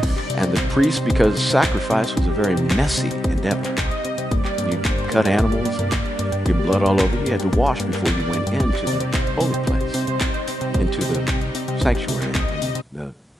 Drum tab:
CC |x---------------|----------------|----------------|----------------|
HH |x-xxxxxxxxxxxxxx|x-xxxxxxxxxxxxxx|x-xxxxxxxxxxxxxx|x-xxxxxxxxxxxxxx|
CP |-x--x-------x---|----x------xx---|-x--x-------x---|----x------xx---|
BD |o---o---o---o---|o---o---o---o---|o---o---o---o---|o---o---o---o---|

CC |----------------|----------------|
HH |x-oxxxoxxxoxxxox|x-oxxxoxxxoxxxox|
CP |-x--x-------x---|----x------xx---|
BD |o---o---o---o---|o---o---o---o---|